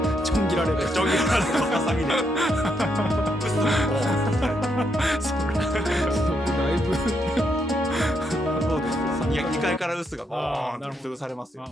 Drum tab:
SH |x-xxxxx-x-x-x-x-|x-xxxxx-x-x-x-x-|x-xxxxx-x-x-x-x-|x-xxxxx-x-x-x-x-|
BD |o---o---o---o---|o---o---o---o---|o---o---o---o---|o---o---o---o---|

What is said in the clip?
ちょん切られる。ちょん切られる。ハサミで。うすもボーンってきたり。それ、それだいぶそうですよ。2階からうすがボーンって潰されますよ。